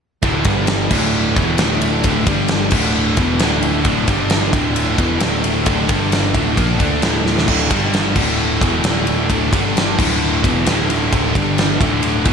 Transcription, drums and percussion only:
0.23 kick, ride
0.44 kick, ride
0.67 snare, ride
0.91 kick, crash
1.36 kick, ride
1.58 snare, ride
1.81 ride
2.04 kick, ride
2.27 kick, ride
2.48 snare, ride
2.71 kick, crash
3.17 kick, ride
3.39 snare, ride
3.62 ride
3.85 kick, ride
4.08 kick, ride
4.30 snare, ride
4.53 kick, ride
4.76 ride
4.98 kick, ride
5.20 snare, ride
5.44 ride
5.66 kick, ride
5.89 kick, ride
6.12 snare, ride
6.34 kick, ride
6.57 kick, ride
6.80 kick, ride
7.02 snare, ride
7.26 snare
7.38 snare
7.48 kick, crash
7.71 kick, ride
7.94 snare, ride
8.16 kick, crash
8.61 kick, ride
8.84 snare, ride
9.07 ride
9.30 kick, ride
9.53 kick, ride
9.77 snare, ride
9.99 kick, crash
10.44 kick, ride
10.66 snare, ride
10.90 ride
11.12 kick, ride
11.35 kick, ride
11.58 snare, ride
11.81 kick, ride
12.03 ride
12.25 kick, ride

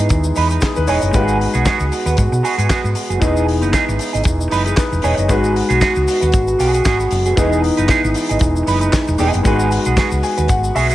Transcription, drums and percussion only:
0.09 kick, closed hi-hat, shaker
0.24 shaker
0.35 open hi-hat, shaker
0.50 closed hi-hat, shaker
0.61 kick, snare, clap, closed hi-hat, shaker
0.76 shaker
0.87 open hi-hat, shaker
1.02 closed hi-hat, shaker
1.13 kick, closed hi-hat, shaker
1.28 shaker
1.41 open hi-hat
1.54 closed hi-hat, shaker
1.65 kick, snare, clap, closed hi-hat, shaker
1.80 shaker
1.92 open hi-hat, shaker
2.06 closed hi-hat, shaker
2.17 kick, closed hi-hat, shaker
2.33 shaker
2.45 open hi-hat, shaker
2.59 closed hi-hat, shaker
2.70 kick, snare, clap, closed hi-hat, shaker
2.85 shaker
2.95 open hi-hat, shaker
3.10 closed hi-hat, shaker
3.22 kick, closed hi-hat, shaker
3.37 shaker
3.48 open hi-hat
3.62 closed hi-hat, shaker
3.73 kick, snare, clap, closed hi-hat, shaker
3.89 shaker
3.99 open hi-hat, shaker
4.14 closed hi-hat, shaker
4.24 kick, closed hi-hat, shaker
4.41 shaker
4.51 open hi-hat, shaker
4.66 closed hi-hat, shaker
4.77 kick, snare, clap, closed hi-hat, shaker
4.93 shaker
5.02 open hi-hat, shaker
5.18 closed hi-hat, shaker
5.29 kick, closed hi-hat, shaker
5.44 shaker
5.56 open hi-hat
5.70 closed hi-hat, shaker
5.81 kick, snare, clap, closed hi-hat, shaker
5.96 shaker
6.08 open hi-hat, shaker
6.22 closed hi-hat, shaker
6.32 kick, closed hi-hat, shaker
6.48 shaker
6.60 open hi-hat, shaker
6.74 closed hi-hat, shaker
6.85 kick, snare, clap, closed hi-hat, shaker
7.00 shaker
7.11 open hi-hat, shaker
7.26 closed hi-hat, shaker
7.37 kick, closed hi-hat, shaker
7.52 shaker
7.64 open hi-hat
7.77 closed hi-hat, shaker
7.89 kick, snare, clap, closed hi-hat, shaker
8.05 shaker
8.14 open hi-hat, shaker
8.29 closed hi-hat, shaker
8.39 kick, closed hi-hat, shaker
8.56 shaker
8.67 open hi-hat, shaker
8.81 closed hi-hat, shaker
8.93 kick, snare, clap, closed hi-hat, shaker
9.08 shaker
9.18 open hi-hat, shaker
9.33 closed hi-hat, shaker
9.45 kick, closed hi-hat, shaker
9.59 shaker
9.71 open hi-hat, shaker
9.85 closed hi-hat, shaker
9.97 kick, snare, clap, closed hi-hat, shaker
10.11 shaker
10.23 open hi-hat, shaker
10.38 closed hi-hat, shaker
10.48 kick, closed hi-hat, shaker
10.64 shaker
10.76 open hi-hat, shaker
10.90 closed hi-hat, shaker

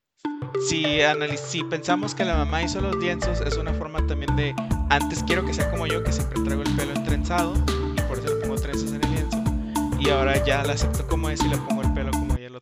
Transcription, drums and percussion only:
0.42 darbuka dum
0.85 darbuka tek
1.30 darbuka ka, darbuka tek, darbuka dum
1.44 darbuka tek
2.03 darbuka ka, darbuka tek, darbuka dum
2.49 darbuka ka
2.79 darbuka ka, darbuka dum
3.22 darbuka tek
3.69 darbuka tek
4.28 darbuka dum
4.58 darbuka tek
4.71 kick, cabasa
5.01 cabasa
5.17 darbuka dum, cabasa
5.30 snare, cabasa
5.60 kick, darbuka tek, cabasa
5.77 cabasa
5.90 cabasa
6.06 darbuka ka, darbuka tek, darbuka dum, cabasa
6.19 kick, darbuka tek, cabasa
6.36 cabasa
6.49 cabasa
6.66 snare, cabasa
6.79 darbuka ka, darbuka tek, darbuka dum, cabasa
6.96 cabasa
7.09 kick, cabasa
7.25 darbuka ka
7.39 cabasa
7.55 darbuka ka, darbuka dum, cabasa
7.68 snare, cabasa
7.98 kick, darbuka tek, cabasa
8.14 cabasa
8.28 cabasa
8.44 darbuka tek, cabasa
8.57 kick, cabasa
8.74 cabasa
8.87 cabasa
9.03 snare, darbuka dum, cabasa
9.16 kick, cabasa
9.33 darbuka tek, cabasa
9.46 kick, cabasa
9.76 cabasa
9.92 darbuka dum, cabasa
10.05 snare, cabasa
10.35 kick, darbuka tek, cabasa
10.51 cabasa
10.64 cabasa
10.81 darbuka ka, darbuka tek, darbuka dum, cabasa
10.94 kick, darbuka tek, cabasa
11.11 cabasa
11.24 cabasa
11.40 snare, cabasa
11.53 darbuka ka, darbuka tek, darbuka dum, cabasa
11.70 cabasa
11.83 kick, cabasa
12.02 darbuka ka
12.13 cabasa
12.30 darbuka ka, darbuka dum, cabasa

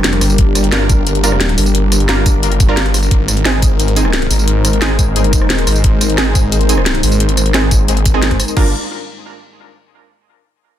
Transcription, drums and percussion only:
0.04 snare, closed hi-hat
0.13 cross-stick, closed hi-hat
0.21 cross-stick, open hi-hat, tambourine
0.30 tambourine
0.38 kick, closed hi-hat
0.55 cross-stick, closed hi-hat, tambourine
0.64 closed hi-hat
0.72 snare, closed hi-hat
0.89 kick, closed hi-hat, tambourine
1.07 closed hi-hat, tambourine
1.15 closed hi-hat
1.24 closed hi-hat, tambourine
1.32 cross-stick
1.41 snare, closed hi-hat
1.49 closed hi-hat
1.58 open hi-hat, tambourine
1.66 tambourine
1.75 closed hi-hat
1.92 cross-stick, closed hi-hat, tambourine
2.00 closed hi-hat
2.09 snare, closed hi-hat
2.26 kick, closed hi-hat, tambourine
2.43 closed hi-hat, tambourine
2.52 closed hi-hat
2.60 kick, closed hi-hat, tambourine
2.69 cross-stick
2.77 snare, closed hi-hat
2.86 cross-stick, closed hi-hat
2.94 cross-stick, open hi-hat, tambourine
3.03 tambourine
3.11 kick, closed hi-hat
3.28 cross-stick, closed hi-hat, tambourine
3.37 closed hi-hat
3.45 snare, closed hi-hat
3.62 kick, closed hi-hat, tambourine
3.80 closed hi-hat, tambourine
3.88 closed hi-hat
3.96 closed hi-hat, tambourine
4.05 cross-stick
4.13 snare, closed hi-hat
4.22 closed hi-hat
4.31 open hi-hat, tambourine
4.39 tambourine
4.48 closed hi-hat
4.65 cross-stick, closed hi-hat, tambourine
4.73 closed hi-hat
4.82 snare, closed hi-hat
4.99 kick, closed hi-hat, tambourine
5.16 closed hi-hat, tambourine
5.24 closed hi-hat
5.33 kick, closed hi-hat, tambourine
5.41 cross-stick
5.50 snare, closed hi-hat
5.58 cross-stick, closed hi-hat
5.67 cross-stick, open hi-hat, tambourine
5.76 tambourine
5.84 kick, closed hi-hat
6.01 cross-stick, closed hi-hat, tambourine
6.10 closed hi-hat
6.18 snare, closed hi-hat
6.35 kick, closed hi-hat, tambourine
6.52 closed hi-hat, tambourine
6.61 closed hi-hat
6.69 closed hi-hat, tambourine
6.78 cross-stick
6.86 snare, closed hi-hat
6.95 closed hi-hat
7.03 open hi-hat, tambourine
7.12 tambourine
7.20 closed hi-hat
7.29 closed hi-hat
7.37 cross-stick, closed hi-hat, tambourine
7.46 closed hi-hat
7.54 snare, closed hi-hat
7.71 kick, closed hi-hat, tambourine
7.88 closed hi-hat, tambourine
7.97 closed hi-hat
8.05 kick, closed hi-hat, tambourine
8.14 cross-stick
8.22 snare, closed hi-hat
8.31 kick, cross-stick, closed hi-hat
8.40 cross-stick, open hi-hat, tambourine
8.48 tambourine
8.57 kick, crash

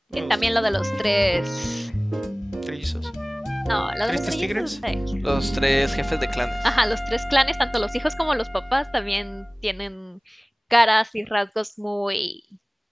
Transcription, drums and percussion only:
0.13 ride
0.43 hi-hat pedal, ride
0.62 snare
0.73 ride
0.83 snare
0.93 snare
1.03 hi-hat pedal, ride
1.22 kick, ride
1.64 hi-hat pedal, ride
1.82 ride
2.12 snare
2.23 hi-hat pedal, ride
2.42 kick
2.53 ride
2.83 hi-hat pedal, ride
3.02 ride
3.14 ride
3.45 hi-hat pedal, ride
3.66 kick, ride
3.99 ride
4.13 hi-hat pedal, ride
4.34 ride
4.48 ride
4.72 snare
4.87 hi-hat pedal, mid tom
5.12 mid tom
5.29 kick, crash

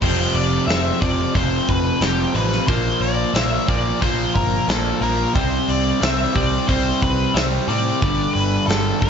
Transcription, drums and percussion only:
0.02 kick, crash
0.35 open hi-hat
0.69 snare, open hi-hat
1.02 kick, open hi-hat
1.35 kick, open hi-hat
1.69 kick, open hi-hat
2.01 snare, open hi-hat
2.35 open hi-hat
2.52 snare
2.68 kick, open hi-hat
3.02 open hi-hat
3.35 snare, open hi-hat
3.68 kick, open hi-hat
4.02 kick, open hi-hat
4.36 kick, open hi-hat
4.69 snare, open hi-hat
5.02 open hi-hat
5.35 kick, open hi-hat
5.69 open hi-hat
6.02 snare, open hi-hat
6.35 kick, open hi-hat
6.69 kick, open hi-hat
7.02 kick, open hi-hat
7.36 snare, open hi-hat
7.70 open hi-hat
8.02 kick, open hi-hat
8.36 open hi-hat
8.69 snare, open hi-hat
9.02 kick, open hi-hat

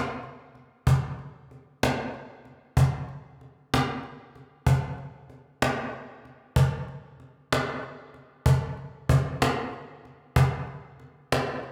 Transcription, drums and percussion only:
0.23 cajon slap
0.55 cajon slap
0.87 cajon bass
1.19 cajon slap
1.51 cajon slap
1.83 cajon slap
2.14 cajon slap
2.45 cajon slap
2.77 cajon bass
3.09 cajon slap
3.41 cajon slap
3.74 cajon slap
4.03 cajon slap
4.35 cajon slap
4.67 cajon bass
4.98 cajon slap
5.30 cajon slap
5.62 cajon slap
5.93 cajon slap
6.25 cajon slap
6.56 cajon bass
6.88 cajon slap
7.20 cajon slap
7.52 cajon slap
7.83 cajon slap
8.14 cajon slap
8.46 cajon bass
8.77 cajon slap
9.09 cajon bass
9.42 cajon slap
9.73 cajon slap
10.05 cajon slap
10.36 cajon bass
10.67 cajon slap
11.00 cajon slap
11.32 cajon slap
11.63 cajon slap

